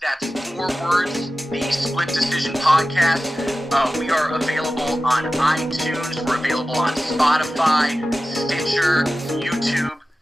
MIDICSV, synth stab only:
0, 0, Header, 1, 2, 480
1, 0, Start_track
1, 0, Tempo, 465116
1, 226, Time_signature, 4, 2, 24, 8
1, 10206, End_track
2, 0, Start_track
2, 0, Title_t, "Synth stab"
2, 0, Program_c, 0, 62
2, 223, Note_on_c, 0, 58, 81
2, 224, Note_on_c, 0, 61, 79
2, 224, Note_on_c, 0, 68, 90
2, 570, Note_off_c, 0, 58, 0
2, 570, Note_off_c, 0, 61, 0
2, 570, Note_off_c, 0, 68, 0
2, 602, Note_on_c, 0, 61, 63
2, 602, Note_on_c, 0, 68, 75
2, 603, Note_on_c, 0, 58, 69
2, 680, Note_off_c, 0, 58, 0
2, 680, Note_off_c, 0, 61, 0
2, 680, Note_off_c, 0, 68, 0
2, 944, Note_on_c, 0, 61, 77
2, 944, Note_on_c, 0, 68, 93
2, 945, Note_on_c, 0, 58, 84
2, 1050, Note_off_c, 0, 58, 0
2, 1050, Note_off_c, 0, 61, 0
2, 1050, Note_off_c, 0, 68, 0
2, 1183, Note_on_c, 0, 58, 83
2, 1183, Note_on_c, 0, 61, 75
2, 1183, Note_on_c, 0, 68, 92
2, 1289, Note_off_c, 0, 58, 0
2, 1289, Note_off_c, 0, 61, 0
2, 1289, Note_off_c, 0, 68, 0
2, 1563, Note_on_c, 0, 58, 84
2, 1563, Note_on_c, 0, 61, 76
2, 1563, Note_on_c, 0, 68, 90
2, 1881, Note_off_c, 0, 58, 0
2, 1881, Note_off_c, 0, 61, 0
2, 1881, Note_off_c, 0, 68, 0
2, 1905, Note_on_c, 0, 68, 82
2, 1906, Note_on_c, 0, 58, 75
2, 1906, Note_on_c, 0, 61, 68
2, 2065, Note_off_c, 0, 68, 0
2, 2066, Note_off_c, 0, 58, 0
2, 2066, Note_off_c, 0, 61, 0
2, 2145, Note_on_c, 0, 58, 83
2, 2145, Note_on_c, 0, 61, 78
2, 2145, Note_on_c, 0, 68, 92
2, 2491, Note_off_c, 0, 58, 0
2, 2491, Note_off_c, 0, 61, 0
2, 2491, Note_off_c, 0, 68, 0
2, 2526, Note_on_c, 0, 58, 69
2, 2526, Note_on_c, 0, 61, 64
2, 2526, Note_on_c, 0, 68, 77
2, 2601, Note_off_c, 0, 58, 0
2, 2602, Note_off_c, 0, 61, 0
2, 2602, Note_off_c, 0, 68, 0
2, 2866, Note_on_c, 0, 68, 94
2, 2867, Note_on_c, 0, 58, 83
2, 2867, Note_on_c, 0, 61, 77
2, 2971, Note_off_c, 0, 58, 0
2, 2971, Note_off_c, 0, 61, 0
2, 2971, Note_off_c, 0, 68, 0
2, 3107, Note_on_c, 0, 61, 77
2, 3108, Note_on_c, 0, 58, 84
2, 3108, Note_on_c, 0, 68, 92
2, 3211, Note_off_c, 0, 61, 0
2, 3211, Note_off_c, 0, 68, 0
2, 3212, Note_off_c, 0, 58, 0
2, 3487, Note_on_c, 0, 58, 82
2, 3487, Note_on_c, 0, 61, 76
2, 3487, Note_on_c, 0, 68, 90
2, 3803, Note_off_c, 0, 58, 0
2, 3803, Note_off_c, 0, 61, 0
2, 3803, Note_off_c, 0, 68, 0
2, 3827, Note_on_c, 0, 58, 74
2, 3827, Note_on_c, 0, 68, 82
2, 3828, Note_on_c, 0, 61, 68
2, 3986, Note_off_c, 0, 58, 0
2, 3986, Note_off_c, 0, 68, 0
2, 3987, Note_off_c, 0, 61, 0
2, 4065, Note_on_c, 0, 59, 87
2, 4065, Note_on_c, 0, 63, 77
2, 4065, Note_on_c, 0, 70, 95
2, 4411, Note_off_c, 0, 59, 0
2, 4411, Note_off_c, 0, 63, 0
2, 4411, Note_off_c, 0, 70, 0
2, 4444, Note_on_c, 0, 59, 72
2, 4445, Note_on_c, 0, 63, 63
2, 4445, Note_on_c, 0, 70, 75
2, 4521, Note_off_c, 0, 59, 0
2, 4521, Note_off_c, 0, 63, 0
2, 4521, Note_off_c, 0, 70, 0
2, 4784, Note_on_c, 0, 59, 84
2, 4785, Note_on_c, 0, 63, 77
2, 4785, Note_on_c, 0, 70, 96
2, 4890, Note_off_c, 0, 59, 0
2, 4890, Note_off_c, 0, 63, 0
2, 4890, Note_off_c, 0, 70, 0
2, 5025, Note_on_c, 0, 59, 83
2, 5025, Note_on_c, 0, 63, 76
2, 5025, Note_on_c, 0, 70, 90
2, 5130, Note_off_c, 0, 59, 0
2, 5130, Note_off_c, 0, 63, 0
2, 5130, Note_off_c, 0, 70, 0
2, 5404, Note_on_c, 0, 59, 82
2, 5404, Note_on_c, 0, 70, 92
2, 5405, Note_on_c, 0, 63, 77
2, 5721, Note_off_c, 0, 59, 0
2, 5721, Note_off_c, 0, 70, 0
2, 5722, Note_off_c, 0, 63, 0
2, 5745, Note_on_c, 0, 63, 69
2, 5745, Note_on_c, 0, 70, 82
2, 5746, Note_on_c, 0, 59, 76
2, 5905, Note_off_c, 0, 63, 0
2, 5905, Note_off_c, 0, 70, 0
2, 5906, Note_off_c, 0, 59, 0
2, 5984, Note_on_c, 0, 63, 77
2, 5984, Note_on_c, 0, 70, 96
2, 5985, Note_on_c, 0, 59, 86
2, 6330, Note_off_c, 0, 63, 0
2, 6331, Note_off_c, 0, 59, 0
2, 6331, Note_off_c, 0, 70, 0
2, 6363, Note_on_c, 0, 59, 69
2, 6363, Note_on_c, 0, 63, 64
2, 6363, Note_on_c, 0, 70, 76
2, 6440, Note_off_c, 0, 59, 0
2, 6440, Note_off_c, 0, 63, 0
2, 6440, Note_off_c, 0, 70, 0
2, 6706, Note_on_c, 0, 63, 76
2, 6706, Note_on_c, 0, 70, 92
2, 6707, Note_on_c, 0, 59, 84
2, 6810, Note_off_c, 0, 63, 0
2, 6811, Note_off_c, 0, 59, 0
2, 6811, Note_off_c, 0, 70, 0
2, 6946, Note_on_c, 0, 59, 83
2, 6946, Note_on_c, 0, 70, 91
2, 6947, Note_on_c, 0, 63, 77
2, 7051, Note_off_c, 0, 59, 0
2, 7051, Note_off_c, 0, 63, 0
2, 7051, Note_off_c, 0, 70, 0
2, 7325, Note_on_c, 0, 59, 82
2, 7325, Note_on_c, 0, 63, 76
2, 7326, Note_on_c, 0, 70, 92
2, 7642, Note_off_c, 0, 59, 0
2, 7642, Note_off_c, 0, 63, 0
2, 7642, Note_off_c, 0, 70, 0
2, 7665, Note_on_c, 0, 59, 74
2, 7665, Note_on_c, 0, 63, 67
2, 7665, Note_on_c, 0, 70, 81
2, 7825, Note_off_c, 0, 59, 0
2, 7825, Note_off_c, 0, 63, 0
2, 7825, Note_off_c, 0, 70, 0
2, 7906, Note_on_c, 0, 58, 85
2, 7906, Note_on_c, 0, 61, 77
2, 7906, Note_on_c, 0, 68, 94
2, 8251, Note_off_c, 0, 58, 0
2, 8251, Note_off_c, 0, 61, 0
2, 8251, Note_off_c, 0, 68, 0
2, 8283, Note_on_c, 0, 61, 65
2, 8284, Note_on_c, 0, 58, 70
2, 8284, Note_on_c, 0, 68, 77
2, 8360, Note_off_c, 0, 58, 0
2, 8360, Note_off_c, 0, 61, 0
2, 8361, Note_off_c, 0, 68, 0
2, 8625, Note_on_c, 0, 58, 85
2, 8625, Note_on_c, 0, 61, 76
2, 8625, Note_on_c, 0, 68, 95
2, 8730, Note_off_c, 0, 58, 0
2, 8730, Note_off_c, 0, 61, 0
2, 8730, Note_off_c, 0, 68, 0
2, 8866, Note_on_c, 0, 58, 82
2, 8866, Note_on_c, 0, 61, 76
2, 8866, Note_on_c, 0, 68, 91
2, 8971, Note_off_c, 0, 58, 0
2, 8971, Note_off_c, 0, 61, 0
2, 8971, Note_off_c, 0, 68, 0
2, 9244, Note_on_c, 0, 61, 78
2, 9245, Note_on_c, 0, 58, 84
2, 9245, Note_on_c, 0, 68, 92
2, 9561, Note_off_c, 0, 61, 0
2, 9562, Note_off_c, 0, 58, 0
2, 9562, Note_off_c, 0, 68, 0
2, 9587, Note_on_c, 0, 58, 76
2, 9587, Note_on_c, 0, 61, 69
2, 9588, Note_on_c, 0, 68, 82
2, 9746, Note_off_c, 0, 58, 0
2, 9746, Note_off_c, 0, 61, 0
2, 9747, Note_off_c, 0, 68, 0
2, 9826, Note_on_c, 0, 61, 79
2, 9827, Note_on_c, 0, 58, 85
2, 9827, Note_on_c, 0, 68, 91
2, 10172, Note_off_c, 0, 58, 0
2, 10172, Note_off_c, 0, 61, 0
2, 10172, Note_off_c, 0, 68, 0
2, 10206, End_track
0, 0, End_of_file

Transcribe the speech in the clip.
That's four words. The Split Decision Podcast. Uh, we are available on iTunes. We're available on Spotify, Stitcher, YouTube,